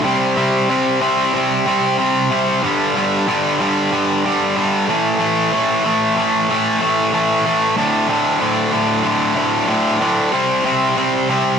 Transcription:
0.05 0.35 C3 loud
0.05 0.37 G3 loud
0.05 0.36 C4 loud
0.37 0.68 C3 medium
0.37 0.69 G3 medium
0.37 0.69 C4 loud
0.69 1.00 C3 medium
0.69 1.00 G3 medium
0.69 1.00 C4 medium
1.01 1.32 C3 medium
1.01 1.33 G3 medium
1.01 1.33 C4 loud
1.33 1.65 C3 loud
1.33 1.65 G3 loud
1.33 1.66 C4 loud
1.66 1.97 C3 medium
1.66 1.97 G3 loud
1.66 1.98 C4 medium
1.98 2.29 C3 medium
1.98 2.29 G3 loud
1.98 2.30 C4 loud
2.30 2.61 C3 medium
2.30 2.61 G3 loud
2.30 2.61 C4 loud
2.63 2.94 G2 loud
2.63 2.95 D3 loud
2.63 2.95 G3 loud
2.96 3.26 G2 medium
2.96 3.27 D3 medium
2.96 3.27 G3 medium
3.27 3.58 G2 medium
3.27 3.59 D3 medium
3.27 3.59 G3 loud
3.59 3.90 G2 medium
3.59 3.91 D3 medium
3.59 3.91 G3 medium
3.91 4.24 G2 loud
3.91 4.24 D3 loud
3.91 4.24 G3 loud
4.25 4.55 G2 medium
4.25 4.55 D3 medium
4.25 4.55 G3 loud
4.56 4.86 G2 medium
4.56 4.86 D3 medium
4.56 4.86 G3 loud
4.88 5.18 A2 loud
4.88 5.19 E3 loud
4.88 5.20 A3 loud
5.19 5.51 A2 medium
5.19 5.51 E3 medium
5.19 5.53 A3 loud
5.52 5.83 A2 medium
5.52 5.84 E3 medium
5.52 5.85 A3 medium
5.84 6.15 A2 medium
5.84 6.16 E3 medium
5.84 6.17 A3 medium
6.16 6.48 A2 medium
6.16 6.49 E3 medium
6.16 6.49 A3 medium
6.49 6.80 A2 loud
6.49 6.80 E3 medium
6.49 6.81 A3 loud
6.81 7.12 A2 medium
6.81 7.12 E3 medium
6.81 7.13 A3 loud
7.13 7.44 A2 medium
7.13 7.45 E3 medium
7.13 7.45 A3 medium
7.45 7.75 A2 medium
7.45 7.75 E3 loud
7.45 7.75 A3 loud
7.77 8.07 D2 medium
7.77 8.08 A2 loud
7.77 8.09 D3 loud
8.09 8.38 D2 medium
8.09 8.39 A2 medium
8.09 8.39 D3 medium
8.39 8.70 D2 medium
8.39 8.71 A2 medium
8.39 8.71 D3 medium
8.72 9.02 D2 medium
8.72 9.03 A2 medium
8.72 9.03 D3 medium
9.04 9.34 D2 loud
9.04 9.34 A2 loud
9.04 9.34 D3 loud
9.35 9.66 D2 medium
9.35 9.67 A2 loud
9.35 9.67 D3 medium
9.68 9.99 D2 medium
9.68 9.99 A2 loud
9.68 9.99 D3 medium
10.00 10.31 D2 medium
10.00 10.31 A2 medium
10.00 10.31 D3 loud
10.33 10.63 C3 loud
10.33 10.65 G3 loud
10.33 10.64 C4 loud
10.64 10.95 C3 medium
10.64 10.96 G3 medium
10.64 10.96 C4 loud
10.96 11.28 C3 medium
10.96 11.28 G3 medium
10.96 11.29 C4 medium
11.29 11.58 C3 medium
11.29 11.58 G3 medium
11.29 11.58 C4 medium

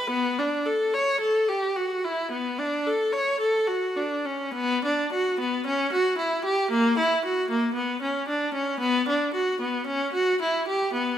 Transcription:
0.10 0.36 B3 medium
0.38 0.65 D4 medium
0.66 0.92 A4 medium
0.94 1.20 C#5 medium
1.20 1.47 A4 medium
1.48 1.76 G4 medium
1.76 2.03 F#4 medium
2.04 2.31 E4 medium
2.31 2.58 B3 medium
2.58 2.86 D4 medium
2.86 3.13 A4 medium
3.13 3.40 C#5 medium
3.40 3.67 A4 medium
3.67 3.96 F#4 soft
3.96 4.25 D4 soft
4.25 4.54 C#4 medium
4.54 4.82 B3 medium
4.84 5.11 D4 medium
5.12 5.39 F#4 medium
5.40 5.66 B3 medium
5.66 5.92 C#4 medium
5.92 6.18 F#4 medium
6.18 6.44 E4 medium
6.45 6.71 G4 medium
6.71 6.97 A#3 medium
6.98 7.23 E4 medium
7.25 7.50 F#4 medium
7.50 7.75 A#3 medium
7.74 8.00 B3 medium
8.02 8.27 C#4 medium
8.28 8.53 D4 medium
8.54 8.80 C#4 medium
8.80 9.06 B3 medium
9.08 9.33 D4 medium
9.34 9.59 F#4 medium
9.60 9.86 B3 medium
9.87 10.12 C#4 medium
10.13 10.39 F#4 medium
10.42 10.66 E4 medium
10.67 10.92 G4 medium
10.93 11.17 B3 medium

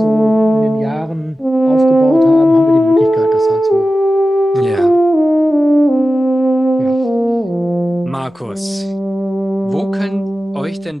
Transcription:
0.00 1.03 A3 medium
1.41 2.13 C4 medium
2.12 2.99 E4 medium
2.97 3.72 A4 medium
3.70 4.77 G4 medium
4.78 5.16 F4 medium
5.15 5.53 D#4 medium
5.51 5.90 D4 medium
5.88 7.06 C4 medium
7.04 7.48 A#3 medium
7.46 8.08 F3 soft
8.46 10.91 G3 medium

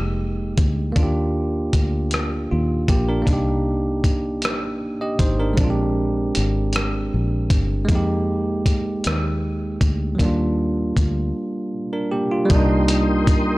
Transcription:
0.00 0.55 F1 medium
0.00 0.90 G#3 medium
0.00 0.91 A#3 medium
0.00 0.94 D#4 medium
0.00 0.99 G4 medium
0.58 0.93 D2 medium
0.58 kick loud
0.58 closed hi-hat medium
0.92 2.45 A#3 medium
0.92 2.47 D4 medium
0.92 kick medium
0.92 closed hi-hat medium
0.97 1.70 D#2 medium
0.97 2.48 F4 medium
1.03 2.50 G4 medium
1.73 2.47 D2 medium
1.73 kick medium
1.73 closed hi-hat medium
2.11 cross-stick medium
2.11 closed hi-hat medium
2.51 2.86 D#2 medium
2.51 2.87 F4 soft
2.88 3.23 A#1 medium
2.88 3.07 A#3 soft
2.88 3.07 G4 medium
2.88 kick medium
2.88 closed hi-hat medium
3.09 3.25 D4 soft
3.09 3.45 A#4 medium
3.22 5.51 A#3 medium
3.22 4.39 D4 medium
3.27 4.45 C2 medium
3.27 4.41 D#4 medium
3.27 kick medium
3.27 closed hi-hat medium
3.33 4.43 G4 medium
4.04 kick medium
4.04 closed hi-hat medium
4.42 5.16 A#1 medium
4.42 cross-stick medium
4.42 closed hi-hat medium
5.01 5.19 G4 soft
5.01 5.19 D#5 medium
5.19 5.54 G#1 medium
5.19 5.38 D#4 medium
5.19 5.38 C5 medium
5.19 kick medium
5.19 closed hi-hat medium
5.39 5.59 D4 soft
5.39 5.76 A#4 medium
5.53 7.82 G#3 medium
5.53 7.84 C4 medium
5.53 closed hi-hat medium
5.57 6.31 A#1 loud
5.57 7.86 D4 medium
5.57 kick medium
5.64 5.67 F4 medium
5.70 7.91 G4 medium
6.35 7.09 G#1 medium
6.35 closed hi-hat medium
6.73 cross-stick medium
6.73 closed hi-hat medium
7.14 7.47 A#1 medium
7.50 7.85 G1 medium
7.50 kick medium
7.50 closed hi-hat medium
7.85 10.14 G#3 medium
7.85 10.15 A#3 medium
7.85 kick medium
7.85 closed hi-hat medium
7.90 9.00 F2 medium
7.90 10.17 D#4 medium
7.95 10.19 G4 medium
8.66 kick medium
8.66 closed hi-hat medium
9.04 9.78 D#2 medium
9.04 cross-stick medium
9.04 closed hi-hat medium
9.81 10.16 D2 medium
9.81 kick medium
9.81 closed hi-hat medium
10.15 10.24 F#3 medium
10.15 11.70 A#3 medium
10.19 10.93 D#2 loud
10.19 12.44 G3 medium
10.19 11.71 D4 medium
10.19 kick medium
10.19 closed hi-hat medium
10.25 11.73 F4 medium
10.97 11.32 D2 medium
10.97 kick medium
10.97 closed hi-hat medium
11.93 12.11 D4 soft
11.93 12.11 A#4 medium
12.11 12.30 A#3 soft
12.11 12.30 G4 medium
12.31 12.68 F4 medium
12.45 13.57 G3 medium
12.45 13.57 A#3 medium
12.50 13.57 C2 loud
12.50 13.57 D4 medium
12.50 13.57 A#4 medium
12.50 13.57 G5 medium
12.50 13.57 C6 medium
12.50 13.57 D#6 medium
12.50 kick loud
12.50 closed hi-hat medium
12.56 13.57 D#4 medium
12.88 closed hi-hat medium
13.27 kick medium
13.27 closed hi-hat medium

